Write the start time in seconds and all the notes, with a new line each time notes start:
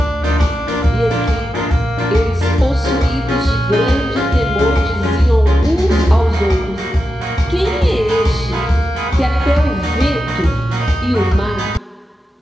Already playing: D2 D4
0.23 F3 A#3 D4 D#4 F4 A#4, closed hi-hat
0.39 A1 D4, kick, cross-stick, closed hi-hat
0.67 F3 A#3 D4 F4 A#4, closed hi-hat
0.83 A#1 A#3, kick, closed hi-hat
1.10 F3 A#3 D4 F4 A#4, closed hi-hat
1.27 G#1, kick, cross-stick, closed hi-hat
1.53 F3 G#3 A#3 D4 F4 A#4, closed hi-hat
1.71 A#1 A#3, kick, closed hi-hat
1.97 F3 A#3 D4 F4 A#4, closed hi-hat
2.15 F2, kick, cross-stick, closed hi-hat
2.41 F3 A#3 D4 F4 A#4, closed hi-hat
2.58 C#2 A#3, kick, closed hi-hat
2.84 F3 G#3 C#4 F4 G#4, closed hi-hat
3.01 B1, kick, cross-stick, closed hi-hat
3.28 F3 G#3 C#4 F4 G#4, closed hi-hat
3.45 A#1 C#4, kick, closed hi-hat
3.72 F3 G#3 C#4 D#4 F4 G#4, closed hi-hat
3.88 G#1, kick, cross-stick, closed hi-hat
4.15 F3 G#3 C#4 F4 G#4, closed hi-hat
4.32 C#2, kick, closed hi-hat
4.58 F3 G#3 C#4 F4 G#4, closed hi-hat
4.76 F2, kick, cross-stick, closed hi-hat
5.02 F3 G#3 C#4 F4 G#4, closed hi-hat
5.19 C#2, kick, closed hi-hat
5.46 F3 G#3 C#4 F4 G#4, closed hi-hat
5.63 D2, kick, snare
5.77 snare
5.89 F3 G#3 C#4 F4 G#4, snare
5.98 snare
6.06 D#2 A#3, kick, closed hi-hat
6.33 F#3 A#3 D#4 F#4, closed hi-hat
6.50 G#1, kick, cross-stick, closed hi-hat
6.78 F#3 A#3 D#4 F#4, closed hi-hat
6.94 A#1 A#3, kick, closed hi-hat
7.21 F#3 A#3 D#4 F#4, closed hi-hat
7.38 C#2, kick, cross-stick, closed hi-hat
7.65 G1 F#3 A#3 D#4 F#4, closed hi-hat
7.81 G#1 G#3, kick, closed hi-hat
8.08 G#3 B3 D#4 G#4, closed hi-hat
8.25 B1, kick, cross-stick, closed hi-hat
8.52 G#3 A#3 B3 D#4 G#4, closed hi-hat
8.69 D#2, kick, closed hi-hat
8.96 G#3 B3 D#4 G#4, closed hi-hat
9.08 D#4, cross-stick, closed hi-hat
9.12 C#2 C#4, kick
9.39 D2 G#3 B3 D#4 G#4, open hi-hat
9.56 D#2 D#4, kick, closed hi-hat
9.83 F#3 A#3 D#4 F#4, closed hi-hat
10.00 B1 D#4, kick, cross-stick, closed hi-hat
10.26 F#3 A#3 D#4 F#4, closed hi-hat
10.43 A#1 C#4, kick, closed hi-hat
10.71 F#3 A#3 D#4 F#4, closed hi-hat
10.80 D#4
10.88 F#2, kick, cross-stick, closed hi-hat
11.15 F#3 A#3 D#4 F#4, open hi-hat
11.31 G#1 D#4, kick, closed hi-hat
11.58 G#3 B3 D#4 G#4, closed hi-hat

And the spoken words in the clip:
E aqui, eles, possuídos de grande temor, diziam uns aos outros: Quem é este que até o vento e o mar